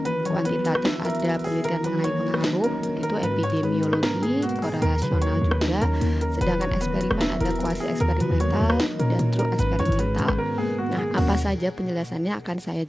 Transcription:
<<
  \new Staff \with { instrumentName = "Grand piano" } { \time 4/4 \key ees \phrygian \tempo 4 = 151 b'8 des''8 b'8. b'16 r8 bes'4 aes'8 | bes'8 ces''8 des''8. ces''16 r8 bes'4 bes'8 | ces''8 des''8 ces''8. ces''16 bes'8 aes'8 ges'8 aes'8 | bes'8 ces''8 des''8. ces''16 r8 bes'4 bes'8 |
b'8 des''8 b'8. b'16 r8 bes'4 aes'8 | bes'8 ces''8 des''8. ces''16 r8 bes'4 bes'8 | ces''8 des''8 ces''8. ces''16 bes'8 aes'8 ges'8 aes'8 | ges'8 r2. r8 | }
  \new Staff \with { instrumentName = "Ambient pad" } { \time 4/4 \key ees \phrygian << { ges'1~ | ges'1 | aes'1 | ges'1~ |
ges'1~ | ges'1 | aes'1 | r1 | } \\ { <e b>1 | <ees des'>1 | <ces bes'>1 | <ees des'>1 |
<e b>1 | <ees des'>1 | <ces bes'>1 | r1 | } >> }
  \new Staff \with { instrumentName = "Synth keys" } { \time 4/4 \key ees \phrygian e8 fis8 b4 e''8 e'8 b4 | ees8 ges8 bes4 ees'8 des'8 bes4 | aes,8 ees8 aes4 ces'8 bes8 aes4 | ees8 ges8 bes4 ees'8 des'8 bes4 |
e8 fis8 b4 e''8 e'8 b4 | ees8 ges8 bes4 ees'8 des'8 bes4 | aes,8 ees8 aes4 ces'8 bes8 aes4 | <ees ges bes des'>8 r2. r8 | }
  \new Staff \with { instrumentName = "808-style bass" } { \clef bass \time 4/4 \key ees \phrygian r1 | r1 | r1 | ees,8 ees16 ees,8 ges,16 ees,4 ees,8 ees,4 |
e,,8. e,,4 e,,8. e,,4 r8 | ees,8 ees16 ees,8 ges,16 ees,8 r8 bes,8 bes,4 | aes,,8 aes,16 aes,,8. ees16 aes,,16 r2 | ees,4 r2. | }
  \new DrumStaff \with { instrumentName = "Drums" } \drummode { \time 4/4 hh8 hh8 hh8 hh16 ss16 <hh sn>8 hh32 hh32 hh32 hh32 hh32 hh32 hh32 hh32 hho8 | hh8 hh8 hh8. ss16 <hh sn>8 hh8 hh8 hh8 | \tuplet 3/2 { hh16 r16 r16 hh16 hh16 hh16 } hh8 hh16 ss16 <hh sn>8 hh8 \tuplet 3/2 { hh16 hh16 hh16 hho16 r16 r16 } | hh8 hh8 hh8. ss16 <hh sn>8 hh8 hh8 hh8 |
hh8 hh8 hh8 hh16 ss16 <hh sn>8 hh32 hh32 hh32 hh32 hh32 hh32 hh32 hh32 hho8 | hh8 hh8 hh8. ss16 <hh sn>8 hh8 hh8 hh8 | \tuplet 3/2 { hh16 r16 r16 hh16 hh16 hh16 } hh8 hh16 ss16 r4 r4 | cymc4 r4 r4 r4 | }
>>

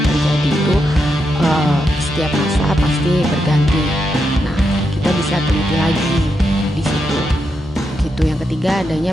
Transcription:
<<
  \new Staff \with { instrumentName = "Distorted electric guitar" } { \clef bass \time 4/4 \key g \major \tempo 4 = 132 d4 g8 d8 d8 d8 f8 d8 | d4 g8 d8 d8 d8 f8 d8 | g,4 c8 g,8 g,8 g,8 d4 | g,4 c8 g,8 g,8 g,8 d4 |
r1 | }
  \new Staff \with { instrumentName = "Fingered electric bass" } { \clef bass \time 4/4 \key g \major d,4 g,8 d,8 d,8 d,8 f,8 d,8 | d,4 g,8 d,8 d,8 d,8 f,8 d,8 | g,,4 c,8 g,,8 g,,8 g,,8 d,4 | g,,4 c,8 g,,8 g,,8 g,,8 d,4 |
d,4 c,4 b,,4 a,,4 | }
  \new DrumStaff \with { instrumentName = "Drums" } \drummode { \time 4/4 <cymc bd>4 <hho sn>8 bd8 <hho bd>4 <hho sn>4 | <hho bd>4 <hho sn>8 bd8 <hho bd>4 <hho sn>4 | <hho bd>4 <hho sn>8 bd8 <hho bd>4 <hho sn>4 | <hho bd>4 <hho sn>8 bd8 <hho bd>4 <hho sn>8 sn16 tomfh16 |
<hho bd>4 <hho sn>8 bd8 <hho bd>4 <hho sn>4 | }
>>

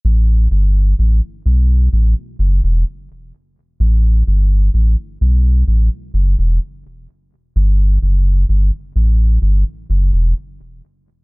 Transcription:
\new Staff \with { instrumentName = "Sub bass" } { \clef bass \time 4/4 \key a \dorian \tempo 4 = 64 a,,8 g,,8 a,,16 r16 b,,8 a,,16 r16 fis,,16 e,,16 r4 | a,,8 g,,8 a,,16 r16 b,,8 a,,16 r16 fis,,16 e,,16 r4 | g,,8 fis,,8 g,,16 r16 a,,8 g,,16 r16 fis,,16 e,,16 r4 | }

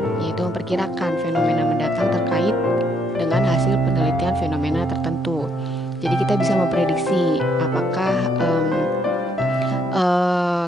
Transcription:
\new Staff \with { instrumentName = "Grand piano" } { \time 3/4 \key f \major \tempo 4 = 91 << { a'4 r8 c''8 f''8. e''16 | d''8 c''16 bes'16 c''8. d''16 e''4 | f''2~ f''8 r8 | \key c \major g''8 e''8 d''8 c''8 b'8 a'8 |
d''8 b'8 c''8 d''8 e''4 | } \\ { a,4 <f c' f'>4 <bes, f d' f'>4 | <a, f c' f'>4 <bes, f d' g'>4 <c, c c' g'>4 | f,4 <c c' a'>4 <c c' a'>4 | c8 <e c' g'>8 <e c' g'>8 <e c' g'>8 c8 <f d' f'>8 |
b,8 <g d' f'>8 <g d' f'>8 <g d' f'>8 c8 <g c' e'>8 | } >> }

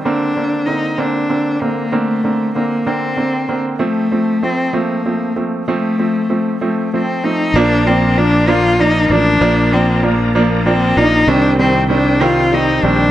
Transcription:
<<
  \new Staff \with { instrumentName = "Tonewheel organ" } { \time 6/8 \key bes \major \tempo 4. = 64 r2. | r2. | r2. | r2. |
<f' bes' d'' bes''>2.~ | <f' bes' d'' bes''>2. | <ees g' c'' g''>2. | }
  \new Staff \with { instrumentName = "Cello" } { \time 6/8 \key bes \major d'4 ees'8 d'4 bes8 | a4 bes8 c'4 r8 | a4 c'8 bes4 r8 | a4. a8 c'8 ees'8 |
d'8 c'8 d'8 f'8 ees'8 d'8~ | d'8 c'8 bes8 bes8 c'8 ees'8 | d'8 c'8 d'8 f'8 ees'8 d'8 | }
  \new Staff \with { instrumentName = "Upright piano" } { \time 6/8 \key bes \major <d bes c'>8 <d bes c'>8 <d bes c'>8 <d bes c'>8 <d bes c'>8 <d bes c'>8 | <d bes c'>8 <d bes c'>8 <d bes c'>8 <d bes c'>8 <d bes c'>8 <d bes c'>8 | <f a c'>8 <f a c'>8 <f a c'>8 <f a c'>8 <f a c'>8 <f a c'>8 | <f a c'>8 <f a c'>8 <f a c'>8 <f a c'>8 <f a c'>8 <f a c'>8 |
<f bes d'>8 <f bes d'>8 <f bes d'>8 <f bes d'>8 <f bes d'>8 <f bes d'>8 | <f bes d'>8 <f bes d'>8 <f bes d'>8 <f bes d'>8 <f bes d'>8 <f bes d'>8 | <ees g c'>8 <ees g c'>8 <ees g c'>8 <ees g c'>8 <ees g c'>8 <ees g c'>8 | }
  \new Staff \with { instrumentName = "Fretless electric bass" } { \clef bass \time 6/8 \key bes \major r2. | r2. | r2. | r2. |
bes,,2~ bes,,8 a,,8 | bes,,2~ bes,,8 bes,,8 | c,2~ c,8 bes,,8 | }
>>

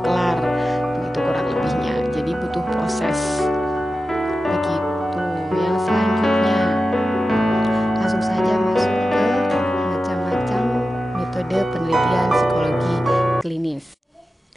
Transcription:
\new Staff \with { instrumentName = "Grand piano" } { \time 2/4 \key b \minor \tempo 4 = 81 << { b8 d'4 cis'8 | b4 r8 a8 | d'8 fis'4 e'8 | d'4 r8 fis8 |
a8 cis'4 b8 | a4 r8 fis8 | b8 d'8 cis'4 | b4 r8 <fis' fis''>8 |
<b' fis'' b''>8 <d'' b'' d'''>4 <cis'' cis'''>8 | } \\ { b,,16 fis'16 b'16 fis''16 d'''16 fis''16 b'16 fis'16 | d,16 fis'16 b'16 fis''16 fis'''16 fis''16 b'16 fis'16 | d,16 fis'16 a'16 fis''16 fis'''16 fis''16 a'16 fis'16 | fis,16 fis'16 a'16 fis''16 fis'''16 fis''16 a'16 fis'16 |
fis,16 fis'16 a'16 fis''16 fis'''16 fis''16 a'16 fis'16 | a,,16 fis'16 cis''16 fis''16 fis'''16 fis''16 cis''16 fis'16 | g,16 g'16 b'16 g''16 fis,16 fis'16 ais'16 fis''16 | b,,16 fis'16 b'16 fis''16 d'''16 fis''16 b'16 fis'16 |
<b,,, b,,>8 <b fis' b'>8 <b,,, b,,>8 <b fis' b'>8 | } >> }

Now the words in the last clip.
kelar begitu kurang lebihnya. Jadi butuh proses begitu. Yang selanjutnya langsung saja masuk ke macam-macam metode penelitian psikologi klinis